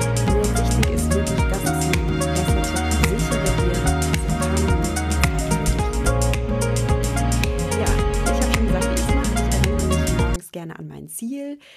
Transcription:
Already playing: upright bass A#1, string section C#3 G#3 A#3 C#4, fm electric piano A#3 G#4 C5 C#5
0.00 synth arpeggio sound A#4, muted conga, shaker
0.17 open hi-hat, shaker
0.26 upright bass A#1, fm electric piano A#3 G#4 C5 C#5, synth arpeggio sound G#4, kick, muted conga, shaker
0.43 open hi-hat, high conga
0.55 synth arpeggio sound F5, shaker
0.70 open hi-hat, muted conga, shaker
0.80 upright bass D#2, fm electric piano A#3 G#4 C5 C#5, synth arpeggio sound G#4, finger snap, kick, shaker
0.94 fm electric piano D#3 C#4, muted conga
0.99 fm electric piano F#4 D#5, open hi-hat
1.10 string section C#3 F#3 D#4 F5, synth arpeggio sound C#5, high conga, low conga, shaker
1.26 upright bass A#1, open hi-hat, shaker
1.37 synth arpeggio sound A#4, kick, muted conga, shaker
1.54 open hi-hat
1.63 upright bass D#2, fm electric piano D#3 C#4 F#4, synth arpeggio sound F#5, muted conga, shaker
1.67 fm electric piano F5
1.81 open hi-hat, shaker
1.93 synth arpeggio sound A#4, finger snap, kick, shaker
2.05 upright bass D#2, fm electric piano D#3 C#4 F#4 F5, muted conga, high conga
2.20 synth arpeggio sound C#5, shaker
2.35 open hi-hat, muted conga, shaker
2.46 upright bass D#2, fm electric piano D#3 C#4 F#4 F5, synth arpeggio sound A#4, kick, high conga, shaker
2.64 open hi-hat
2.75 synth arpeggio sound F#5, muted conga, shaker
2.91 open hi-hat, high conga, shaker
3.00 upright bass A#1, fm electric piano D#3 C#4 F#4 F5, synth arpeggio sound A#4, kick, muted conga
3.04 finger snap, shaker
3.13 fm electric piano D#3 C#4
3.18 fm electric piano F#4 D#5, open hi-hat, low conga
3.31 synth arpeggio sound C#5, shaker
3.46 upright bass A#1, open hi-hat, muted conga, shaker
3.58 synth arpeggio sound A#4, kick, shaker
3.74 open hi-hat, muted conga
3.83 upright bass D#2, fm electric piano D#3 C#4 F#4, synth arpeggio sound F#5, shaker
3.87 fm electric piano F5
4.02 open hi-hat, shaker
4.13 synth arpeggio sound A#4, finger snap, kick, muted conga, shaker
4.26 upright bass D#2, fm electric piano D#3 C#4 F#4, open hi-hat, high conga, low conga
4.31 fm electric piano F5
4.40 synth arpeggio sound C#5, muted conga, shaker
4.57 open hi-hat, shaker
4.67 upright bass D#2, fm electric piano D#3 C#4 F#4 F5, synth arpeggio sound A#4, kick, shaker
4.82 open hi-hat, muted conga, high conga
4.96 synth arpeggio sound F#5, shaker
5.10 open hi-hat, muted conga, shaker
5.21 upright bass A#1, fm electric piano D#3 C#4 F#4, synth arpeggio sound F5, finger snap, kick, shaker
5.26 fm electric piano F5
5.37 fm electric piano D#3 C#4 F#4 D#5, open hi-hat
5.51 synth arpeggio sound A#4, muted conga, high conga, low conga, shaker
5.66 upright bass A#1, open hi-hat, shaker
5.78 string section C#3 G#3 A#3 C#4, synth arpeggio sound G#4, kick, shaker
5.93 open hi-hat
6.04 upright bass A#1, fm electric piano A#3 G#4 C5, synth arpeggio sound F5, muted conga, shaker
6.08 fm electric piano C#5
6.22 open hi-hat, shaker
6.33 synth arpeggio sound G#4, finger snap, kick, muted conga, shaker
6.47 upright bass A#1, fm electric piano A#3 G#4 C5 C#5, high conga
6.62 synth arpeggio sound A#4, shaker
6.76 open hi-hat, muted conga, shaker
6.87 upright bass A#1, fm electric piano A#3 G#4 C5, synth arpeggio sound G#4, kick, high conga, shaker
6.91 fm electric piano C#5
7.03 open hi-hat, muted conga
7.16 synth arpeggio sound F5, shaker
7.31 open hi-hat, high conga, shaker
7.42 upright bass F2, fm electric piano A#3 G#4 C5, synth arpeggio sound G#4, finger snap, kick, muted conga, shaker
7.46 fm electric piano C#5
7.55 fm electric piano A#3 G#4, low conga
7.59 fm electric piano C5, open hi-hat
7.63 fm electric piano C#5
7.71 synth arpeggio sound A#4, muted conga, shaker
7.86 upright bass F1, open hi-hat, shaker
7.98 synth arpeggio sound G#4, kick, shaker
8.14 open hi-hat, muted conga
8.25 upright bass A#1, fm electric piano A#3 G#4 C5, synth arpeggio sound F5, shaker
8.29 fm electric piano C#5
8.42 open hi-hat, muted conga, shaker
8.53 synth arpeggio sound G#4, finger snap, kick, shaker
8.66 upright bass A#1, fm electric piano A#3 G#4 C5, high conga, low conga
8.71 fm electric piano C#5
8.81 synth arpeggio sound A#4, muted conga, shaker
8.97 open hi-hat, shaker
9.06 upright bass A#1, fm electric piano A#3 G#4 C5, synth arpeggio sound G#4, kick, muted conga, shaker
9.10 fm electric piano C#5
9.24 open hi-hat, high conga
9.36 synth arpeggio sound F5, shaker
9.52 open hi-hat, muted conga, shaker
9.61 upright bass D#2, fm electric piano A#3 G#4 C5, synth arpeggio sound G#4, finger snap, kick, shaker
9.66 fm electric piano C#5
9.75 fm electric piano D#3 C#4
9.79 fm electric piano F#4 D#5, open hi-hat, muted conga
9.90 string section C#3 F#3 D#4 F5, synth arpeggio sound C#5, high conga, low conga, shaker
10.07 upright bass A#1, open hi-hat, shaker
10.19 synth arpeggio sound A#4, kick, muted conga, shaker

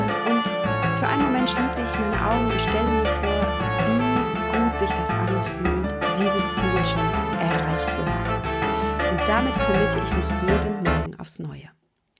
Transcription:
0.08 grand piano D3 D4 D5, baritone saxophone F3, horn section D4 D5, cowbell, high conga, low agogo, maracas
0.26 horn section D4 D5, cowbell, high conga, low agogo, claves
0.45 grand piano F3 F4 A4, cowbell, high conga, maracas
0.64 upright bass A1, baritone saxophone D3, horn section C#4 C#5, high conga, low agogo, maracas
0.82 grand piano E3 E4 G4, cowbell, high conga, low conga, low agogo, claves, maracas
1.02 grand piano E3 E4 G4, horn section A3 A4, high conga, low conga
1.19 upright bass D2, baritone saxophone C#3, cowbell, high conga, low timbale, low agogo, maracas
1.38 grand piano F3 F4 A4, horn section F3 F4, cowbell, high conga, maracas
1.57 baritone saxophone D3, cowbell, high conga, low agogo, claves, maracas
1.75 grand piano D3 D4 D5, horn section F3 F4, high conga, maracas
1.94 cowbell, high conga, low agogo, claves, maracas
2.12 upright bass A1, grand piano F3 E4 G4, baritone saxophone F3, low agogo, maracas
2.31 horn section A3 A4, cowbell, high conga, maracas
2.49 grand piano E3 E4 G4, horn section A3 A4, high conga, low agogo
2.67 upright bass D2, baritone saxophone C#3, cowbell, high conga, low agogo, claves, maracas
2.86 grand piano D3 D4 D5, high conga, maracas
3.05 grand piano D3 D4 D5, baritone saxophone F3, horn section D4 D5, cowbell, high conga, low agogo, maracas
3.23 horn section D5, cowbell, high conga, low agogo, claves
3.27 horn section D4
3.41 grand piano F3 F4 A4, cowbell, high conga, maracas
3.60 upright bass A1, baritone saxophone D3, horn section C#4 C#5, high conga, low agogo, maracas
3.79 grand piano E3 E4 G4, cowbell, high conga, low conga, low agogo, claves, maracas
3.97 grand piano E3 E4 G4, horn section A3 A4, high conga, maracas
4.15 upright bass D2, baritone saxophone C#3, cowbell, high conga, low agogo, maracas
4.34 grand piano F3 F4 A4, horn section A3 A4, cowbell, high conga, maracas
4.53 baritone saxophone D3, cowbell, high conga, low agogo, claves, maracas
4.71 grand piano D3 D4 D5, horn section A3 A4, high conga
4.90 cowbell, high conga, low agogo, claves, maracas
5.09 upright bass A1, grand piano F3 E4 G4, baritone saxophone F3, high conga, low agogo, maracas
5.27 horn section A3 A4, cowbell, high conga, maracas
5.45 upright bass C#2, grand piano E3 E4 G4, high conga, low agogo
5.64 upright bass D2, baritone saxophone C#3, cowbell, high conga, low timbale, low agogo, claves, maracas
5.83 grand piano D3 D4 D5, high conga, maracas
6.01 grand piano D3 D4 D5, baritone saxophone F3, horn section D4 D5, cowbell, high conga, low agogo, maracas
6.21 horn section D4 D5, cowbell, high conga, low agogo, claves, maracas
6.39 grand piano F3 F4 A4, cowbell, high conga, maracas
6.57 upright bass A1, baritone saxophone D3, horn section C#4 C#5, high conga, low agogo, maracas
6.76 grand piano E3 E4 G4, cowbell, high conga, low conga, low agogo, claves, maracas
6.95 grand piano E3 E4 G4, horn section A3 A4, high conga, low conga
7.13 upright bass D2, baritone saxophone C#3, cowbell, high conga, low agogo, maracas
7.32 grand piano F3 F4 A4, horn section F3 F4, cowbell, high conga, maracas
7.51 baritone saxophone D3, cowbell, high conga, low agogo, claves, maracas
7.69 grand piano D3 D4 D5, horn section F3 F4, high conga, maracas
7.88 cowbell, high conga, low agogo, claves, maracas
8.06 upright bass A1, baritone saxophone F3, grand piano F3 E4 G4, high conga, low agogo, maracas
8.25 horn section A3 A4, cowbell, high conga, maracas
8.44 upright bass C#2, grand piano E3 E4 G4, horn section A3 A4, high conga, low agogo
8.61 upright bass D2, baritone saxophone C#3, cowbell, high conga, low timbale, low agogo, claves, maracas
8.81 grand piano D3 D4 D5, high conga, maracas
8.99 grand piano D3 D4 D5, baritone saxophone F3, horn section D4 D5, cowbell, high conga, low agogo, maracas
9.18 horn section D4 D5, cowbell, high conga, low agogo, claves
9.37 grand piano F3 F4 A4, cowbell, high conga, maracas
9.56 upright bass A1, baritone saxophone D3, horn section C#4 C#5, high conga, low agogo, maracas
9.74 grand piano E3 E4 G4, cowbell, high conga, low conga, low agogo, claves, maracas
9.92 grand piano E3 E4 G4, horn section A3 A4, high conga
10.11 upright bass D2, baritone saxophone C#3, cowbell, high conga, low agogo, maracas
10.30 grand piano F3 F4 A4, horn section A3 A4, cowbell, high conga, maracas
10.48 upright bass D2, baritone saxophone D3, horn section F3 A3 D4 F4, grand piano A3 D4 F4, cowbell, low conga, high timbale, claves, maracas
10.85 upright bass D2, horn section F3 A3 D4 F4, grand piano A3 D4 F4, cowbell, low conga, high timbale, claves, maracas

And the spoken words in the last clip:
Und für einen Moment schließe ich meine Augen und stelle mir vor, wie gut sich das anfühlt, dieses Ziel schon erreicht zu haben. Und damit committe ich mich jeden Morgen aufs Neue.